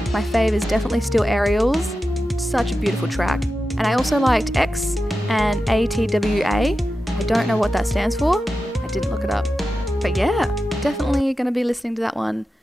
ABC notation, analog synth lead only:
X:1
M:4/4
L:1/16
Q:1/4=107
K:Db
V:1 name="Analog synth lead"
F3 A3 B2 A4 G2 F2- | F3 E D3 D4 B E4 | F3 A3 B2 A4 E4 | F2 A4 B8 c2 |
d4 B2 A8 c2 |]